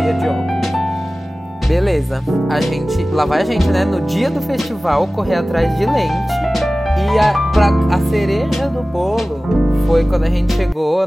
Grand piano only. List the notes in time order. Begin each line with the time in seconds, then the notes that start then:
Already playing: E3 F#3 A3 C4 E5
0.00 F5
0.22 F#5
0.48 G5
0.74 A5
2.27 D#3 F#3
2.31 A3 C#4
2.62 B4
2.88 A4
3.12 F#4
3.35 D#4
3.56 E3
3.60 G3 B3
3.67 D4
5.25 G3 A3 B3
5.62 G5
5.87 A5
6.09 G5
6.29 F5
6.44 E5
6.62 D5
6.86 G5
7.08 B5
7.35 D6
7.54 F3 A3 C4 E4
7.60 C6
9.44 F3
9.49 A3 B3
9.55 D4
10.50 F4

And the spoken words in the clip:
ia de óculos. Beleza, a gente. Lá vai a gente, né? No dia do festival, correr atrás de lente. E a, pra, a cereja do bolo foi quando a gente chegou